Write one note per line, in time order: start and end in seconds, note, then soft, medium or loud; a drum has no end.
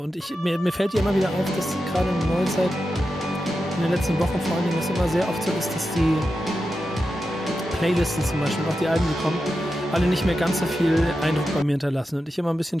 0.21 0.95 D5 medium
0.96 1.19 G1 medium
0.96 1.95 G2 medium
0.96 1.44 D3 medium
0.96 1.22 G3 medium
0.96 1.22 B3 medium
0.96 1.20 D4 loud
0.96 1.20 G4 loud
0.96 1.20 A4 loud
0.96 11.62 A4 medium
0.96 1.45 B4 medium
0.96 4.94 G5 medium
0.96 11.62 A5 medium
0.96 4.93 B5 medium
0.96 kick loud
0.96 ride loud
1.20 1.93 G1 medium
1.20 1.46 G3 medium
1.20 1.47 B3 medium
1.20 1.47 D4 medium
1.20 1.47 G4 medium
1.20 1.75 B4 medium
1.20 ride medium
1.45 1.95 D3 medium
1.45 1.72 G3 medium
1.45 1.71 B3 medium
1.45 1.70 D4 medium
1.45 1.69 G4 medium
1.45 1.91 C#5 medium
1.45 1.72 D5 medium
1.45 snare loud
1.45 ride loud
1.70 1.96 G3 medium
1.70 1.96 B3 medium
1.70 1.97 D4 medium
1.70 2.20 G4 medium
1.70 1.96 C#5 medium
1.70 ride medium
1.92 2.46 G2 medium
1.92 2.72 D5 loud
1.92 ride medium
1.96 2.93 G1 loud
1.96 2.46 D3 medium
1.96 2.23 G3 medium
1.96 2.20 B3 medium
1.96 2.21 D4 medium
1.96 2.22 B4 medium
1.96 kick medium
2.21 2.49 G3 medium
2.21 2.48 B3 medium
2.21 2.49 D4 medium
2.21 2.47 G4 medium
2.21 2.47 B4 medium
2.21 kick medium
2.21 ride medium
2.46 2.96 G2 medium
2.46 2.97 D3 loud
2.46 2.73 G3 loud
2.46 2.72 B3 loud
2.46 2.72 D4 loud
2.46 2.96 G4 loud
2.46 2.75 A4 medium
2.46 snare loud
2.46 ride loud
2.69 2.99 D4 medium
2.69 2.97 B4 medium
2.69 2.96 E5 loud
2.69 ride medium
2.73 2.95 G2 medium
2.73 2.96 D3 medium
2.73 2.97 G3 medium
2.73 2.97 B3 medium
2.92 3.90 D5 medium
2.92 ride loud
2.96 3.19 G1 medium
2.96 3.47 G2 loud
2.96 3.44 D3 loud
2.96 3.24 G3 medium
2.96 3.22 B3 medium
2.96 3.22 D4 loud
2.96 3.20 G4 loud
2.96 3.25 A4 loud
2.96 kick loud
3.20 3.93 G1 medium
3.20 3.46 B3 medium
3.20 3.47 D4 medium
3.20 3.49 G4 medium
3.20 3.46 B4 medium
3.20 ride medium
3.24 3.46 G3 medium
3.46 3.96 D3 medium
3.46 3.73 G3 medium
3.46 3.71 B3 medium
3.46 3.70 D4 medium
3.46 3.69 G4 medium
3.46 3.71 D5 medium
3.46 snare loud
3.46 ride loud
3.69 3.98 G3 medium
3.69 3.98 B3 medium
3.69 3.98 D4 medium
3.69 4.20 G4 medium
3.69 3.95 C#5 medium
3.69 ride medium
3.95 4.93 G1 loud
3.95 4.45 G2 medium
3.95 4.46 D3 loud
3.95 4.22 G3 medium
3.95 4.21 D4 medium
3.95 4.19 B4 loud
3.95 kick medium
3.95 ride medium
3.99 4.20 B3 medium
4.20 4.47 G3 medium
4.20 4.46 B3 medium
4.20 4.48 D4 medium
4.20 4.46 G4 medium
4.20 4.46 B4 medium
4.20 4.99 B4 medium
4.20 kick medium
4.20 ride medium
4.45 4.95 G2 medium
4.45 4.96 D3 loud
4.45 4.73 G3 loud
4.45 4.71 B3 loud
4.45 4.71 D4 loud
4.45 4.98 G4 loud
4.45 4.73 A4 medium
4.45 snare loud
4.45 ride medium
4.70 4.97 G3 medium
4.70 4.96 B3 medium
4.70 4.98 D4 medium
4.70 4.96 B4 medium
4.70 ride medium
4.76 4.97 G2 medium
4.76 4.97 D3 medium
4.95 5.19 A1 medium
4.95 5.50 A2 loud
4.95 5.46 E3 loud
4.95 5.23 G3 medium
4.95 5.21 C#4 medium
4.95 5.21 E4 loud
4.95 5.20 G4 loud
4.95 5.25 A4 loud
4.95 5.49 A4 medium
4.95 8.93 G5 medium
4.95 11.62 E6 medium
4.95 kick loud
4.95 ride loud
5.00 6.74 A3 loud
5.21 5.93 A1 medium
5.21 5.47 G3 medium
5.21 5.47 C#4 medium
5.21 5.49 E4 medium
5.21 5.47 G4 medium
5.21 5.46 B4 medium
5.21 ride medium
5.46 5.97 E3 medium
5.46 5.72 G3 medium
5.46 5.70 C#4 medium
5.46 5.71 E4 medium
5.46 5.68 G4 medium
5.46 5.96 B4 medium
5.46 5.72 D5 medium
5.46 snare loud
5.46 ride loud
5.69 5.97 G3 medium
5.69 5.97 C#4 medium
5.69 5.99 E4 medium
5.69 6.17 G4 medium
5.69 5.96 C#5 medium
5.69 ride medium
5.96 6.93 A1 loud
5.96 6.44 A2 medium
5.96 6.46 E3 medium
5.96 6.22 G3 medium
5.96 6.21 C#4 medium
5.96 6.21 E4 medium
5.96 6.20 B4 medium
5.96 6.74 C#5 loud
5.96 kick medium
5.96 ride medium
6.19 6.46 C#4 medium
6.19 6.47 E4 medium
6.19 6.45 G4 medium
6.19 6.47 B4 medium
6.19 kick medium
6.19 ride medium
6.23 6.46 G3 medium
6.45 6.96 A2 medium
6.45 6.97 E3 medium
6.45 6.72 G3 loud
6.45 6.71 C#4 loud
6.45 6.70 E4 medium
6.45 6.97 G4 loud
6.45 6.72 A4 medium
6.45 snare loud
6.45 ride medium
6.69 6.97 G3 medium
6.69 6.97 C#4 medium
6.69 6.99 E4 medium
6.69 6.96 B4 medium
6.69 ride medium
6.74 6.97 A2 medium
6.74 6.99 E3 medium
6.74 6.99 A3 medium
6.74 6.99 D5 medium
6.95 7.20 A1 medium
6.95 7.47 A2 medium
6.95 7.46 E3 medium
6.95 7.23 G3 medium
6.95 7.22 C#4 loud
6.95 7.19 G4 loud
6.95 7.23 A4 medium
6.95 kick loud
6.95 ride loud
6.99 8.74 A3 loud
6.99 7.21 E4 medium
6.99 7.94 C#5 loud
7.20 7.92 A1 medium
7.20 7.46 G3 medium
7.20 7.47 C#4 medium
7.20 7.48 E4 medium
7.20 7.47 G4 medium
7.20 7.45 B4 medium
7.20 ride medium
7.45 7.96 E3 medium
7.45 7.73 G3 medium
7.45 7.71 C#4 medium
7.45 7.71 E4 medium
7.45 7.67 G4 medium
7.45 7.69 D5 medium
7.45 snare loud
7.45 ride medium
7.68 7.98 E4 medium
7.68 8.17 G4 medium
7.68 7.95 C#5 medium
7.68 ride medium
7.73 7.96 G3 medium
7.73 7.96 C#4 medium
7.95 8.93 A1 medium
7.95 8.46 A2 medium
7.95 8.48 E3 medium
7.95 8.23 G3 medium
7.95 8.22 C#4 medium
7.95 8.22 E4 medium
7.95 8.20 B4 medium
7.95 kick medium
7.95 ride medium
8.18 8.46 G4 medium
8.18 8.46 B4 medium
8.18 kick medium
8.18 ride medium
8.22 8.48 G3 medium
8.22 8.48 C#4 medium
8.22 8.50 E4 medium
8.22 9.00 E5 loud
8.43 8.93 A2 medium
8.43 8.95 G4 loud
8.43 8.71 A4 medium
8.43 snare loud
8.43 ride medium
8.48 8.96 A2 medium
8.48 8.95 E3 medium
8.48 8.71 G3 medium
8.48 8.71 C#4 medium
8.48 8.71 E4 loud
8.68 8.97 E4 medium
8.68 8.95 B4 medium
8.68 ride medium
8.72 8.97 A2 medium
8.72 8.97 E3 medium
8.72 8.96 G3 medium
8.72 8.98 A3 medium
8.72 8.95 C#4 medium
8.93 9.19 D2 medium
8.93 9.46 D3 medium
8.93 9.23 A3 medium
8.93 9.21 A4 medium
8.93 11.62 F#5 medium
8.93 kick loud
8.93 crash loud
8.97 9.22 D4 medium
8.97 9.22 F#4 loud
8.97 9.47 C#5 medium
9.18 9.91 D2 medium
9.18 9.43 B4 medium
9.18 ride medium
9.22 9.47 A3 medium
9.22 9.48 D4 medium
9.22 9.48 F#4 medium
9.43 9.95 D3 medium
9.43 9.69 D5 medium
9.43 9.97 D5 medium
9.43 snare loud
9.43 ride medium
9.48 9.73 A3 medium
9.48 9.72 D4 medium
9.48 9.71 F#4 medium
9.69 9.96 D4 medium
9.69 9.96 F#4 medium
9.69 9.93 C#5 medium
9.69 ride medium
9.73 9.96 A3 medium
9.94 10.92 D2 medium
9.94 10.43 D3 medium
9.94 10.22 A3 medium
9.94 10.21 D4 medium
9.94 10.20 F#4 loud
9.94 10.19 B4 medium
9.94 10.23 E5 loud
9.94 kick medium
9.94 ride loud
10.20 10.45 A3 medium
10.20 10.46 D4 medium
10.20 10.46 F#4 medium
10.20 10.45 B4 medium
10.20 10.99 F#5 loud
10.20 kick medium
10.20 ride medium
10.44 10.94 D3 medium
10.44 10.72 A3 loud
10.44 10.71 D4 medium
10.44 10.70 F#4 medium
10.44 10.71 A4 medium
10.44 snare loud
10.44 ride medium
10.68 10.96 D4 medium
10.68 10.97 F#4 medium
10.68 10.95 B4 medium
10.68 ride medium
10.73 10.95 D3 medium
10.73 10.95 A3 medium
10.95 11.19 D2 medium
10.95 11.43 D3 loud
10.95 11.21 A3 medium
10.95 11.19 D4 loud
10.95 11.18 F#4 loud
10.95 11.20 A4 loud
10.95 11.45 D5 loud
10.95 kick loud
10.95 ride loud
11.20 11.62 D2 medium
11.20 11.44 A3 medium
11.20 11.45 D4 medium
11.20 11.45 F#4 medium
11.20 11.46 B4 medium
11.20 ride medium
11.45 11.62 D3 medium
11.45 11.62 A3 medium
11.45 11.62 D4 medium
11.45 11.62 F#4 medium
11.45 11.62 D5 medium
11.45 11.62 E5 loud
11.45 snare loud
11.45 ride loud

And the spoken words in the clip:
Und ich, mir, mir fällt ja immer wieder auf, dass gerade in der Neuzeit, in den letzten Wochen vor allen Dingen, es immer sehr oft so ist, dass die, Playlisten zum Beispiel und auch die Alben, die kommen, alle nicht mehr ganz so viel Eindruck bei mir hinterlassen und ich immer ein bisschen